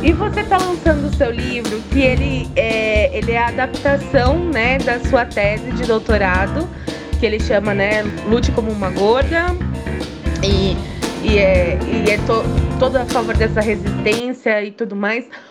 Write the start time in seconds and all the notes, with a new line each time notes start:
Already playing: A#3 D4 E4 G4
0.07 C2 E3, kick, closed hi-hat
0.20 A#3 D4 E4 A#4
0.33 G3 A#3 D4 E4 G#4, open hi-hat
0.40 A4
0.46 muted clean electric guitar stroke, muted slap bass stroke
0.58 muted clean electric guitar stroke, snare, clap, closed hi-hat, tambourine
0.72 E3, closed hi-hat
0.86 C2 G3, kick, open hi-hat
1.12 kick, closed hi-hat
1.24 E3, muted slap bass stroke
1.37 D2, muted clean electric guitar stroke, open hi-hat
1.50 G3
1.65 G3, snare, clap, closed hi-hat, tambourine
1.91 E2, muted clean electric guitar stroke, kick, open hi-hat
2.04 F#1 A#3
2.17 G1 C4 F4 A#4, kick, closed hi-hat
2.31 closed hi-hat
2.44 closed hi-hat
2.56 muted slap bass stroke, muted clean electric guitar stroke
2.69 C4 F4 A#4, snare, closed hi-hat
2.83 closed hi-hat
2.96 muted clean electric guitar stroke, kick, closed hi-hat
3.10 muted clean electric guitar stroke
3.22 C2, muted clean electric guitar stroke, kick, closed hi-hat
3.36 muted clean electric guitar stroke
3.47 G2 C4 F4 A#4, closed hi-hat
3.61 C4 F4 A#4
3.74 muted clean electric guitar stroke, muted slap bass stroke, snare, closed hi-hat
3.87 C2, muted clean electric guitar stroke
4.00 C4 F4 C5, closed hi-hat
4.13 F#1, muted clean electric guitar stroke
4.26 G1 C4 F4 A#4, kick, closed hi-hat
4.52 closed hi-hat
4.65 A#1, muted clean electric guitar stroke
4.79 C4 F4 A#4, snare, closed hi-hat
4.91 muted slap bass stroke, closed hi-hat
5.04 D2, kick, closed hi-hat
5.18 muted clean electric guitar stroke
5.31 muted clean electric guitar stroke, muted slap bass stroke, closed hi-hat
5.44 G1, muted clean electric guitar stroke
5.56 C4 F4 A#4, closed hi-hat
5.70 A#1 C4 F4 A#4
5.83 muted clean electric guitar stroke, snare, closed hi-hat
5.96 muted clean electric guitar stroke
6.09 C2 C4 F4 C5, kick, closed hi-hat
6.23 B1, muted clean electric guitar stroke
6.34 C2 D4 E4 A#4, kick, closed hi-hat
6.47 closed hi-hat
6.60 closed hi-hat
6.74 muted clean electric guitar stroke, muted slap bass stroke
6.87 D4 E4 A#4, snare, closed hi-hat
7.13 muted clean electric guitar stroke, kick, closed hi-hat
7.26 muted clean electric guitar stroke
7.40 E2, muted clean electric guitar stroke, kick, closed hi-hat
7.52 muted clean electric guitar stroke
7.65 C3 D4 E4 A#4, closed hi-hat
7.79 D4 E4 A#4
7.91 muted clean electric guitar stroke, muted slap bass stroke, snare, closed hi-hat
8.04 E2, muted clean electric guitar stroke
8.17 D4 E4 C5, closed hi-hat
8.30 B1, muted clean electric guitar stroke
8.43 C2 D4 E4 A#4, kick, closed hi-hat
8.56 closed hi-hat
8.69 open hi-hat
8.83 D2, muted clean electric guitar stroke
8.95 D4 E4 A#4, snare, closed hi-hat
9.09 muted slap bass stroke, closed hi-hat
9.21 G2, muted clean electric guitar stroke, kick, open hi-hat
9.34 muted clean electric guitar stroke
9.46 muted clean electric guitar stroke, muted slap bass stroke, kick, closed hi-hat
9.60 C2, muted clean electric guitar stroke
9.73 D4 E4 A#4, open hi-hat
9.85 D2 D4 E4 A#4
9.98 muted clean electric guitar stroke, snare, closed hi-hat
10.11 muted clean electric guitar stroke
10.23 E2 D4 E4 C5, kick, open hi-hat
10.37 F#1, muted clean electric guitar stroke
10.49 G1 F3 A#3 C4 F4 A4 A#4, kick, crash
10.65 closed hi-hat
10.76 G3, open hi-hat
10.89 muted clean electric guitar stroke, muted slap bass stroke
11.02 A#3 C4 F4 A4 A#4, muted clean electric guitar stroke, snare, clap, closed hi-hat, tambourine
11.15 F3, closed hi-hat
11.28 A#1 G3 A#3 C4 F4 A4, muted clean electric guitar stroke, kick, closed hi-hat
11.41 muted clean electric guitar stroke
11.53 D2, muted clean electric guitar stroke, kick, closed hi-hat
11.66 F3, muted clean electric guitar stroke
11.79 A#3 C4 F4 A4 A#4, muted clean electric guitar stroke, closed hi-hat
11.92 F2 G3 C4 F4 A#4
12.05 G3, muted slap bass stroke, muted clean electric guitar stroke, snare, clap, closed hi-hat, tambourine
12.18 F1 A#3 C4 F4 A4, muted clean electric guitar stroke
12.31 C4 F4 C5, muted clean electric guitar stroke, open hi-hat
12.44 F#1 A#3 C4 F4 C5, muted clean electric guitar stroke
12.57 G1 F3 C4 F4 A#4, kick, closed hi-hat
12.70 A#3 C4 F4 A#4, closed hi-hat
12.83 G3 A#3 C4 F4 A4, open hi-hat
12.96 muted slap bass stroke, muted clean electric guitar stroke
13.08 C4 F4 A#4, muted clean electric guitar stroke, snare, clap, closed hi-hat, tambourine
13.21 F3, closed hi-hat
13.34 G1 G3, muted clean electric guitar stroke, kick, closed hi-hat
13.47 muted clean electric guitar stroke
13.60 muted clean electric guitar stroke, closed hi-hat
13.73 F3, muted clean electric guitar stroke, muted slap bass stroke
13.85 C2 C4 F4 A#4, muted clean electric guitar stroke, closed hi-hat
13.98 G3 C4 F4 A#4
14.11 G3 D5 F5, muted clean electric guitar stroke, snare, clap, closed hi-hat, tambourine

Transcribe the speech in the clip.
E você tá lançando o seu livro, que ele é, ele é a adaptação, né, da sua tese de doutorado, que ele chama, né, Lute como uma gorda. E, e é, e é to, todo a favor dessa resistência e tudo mais.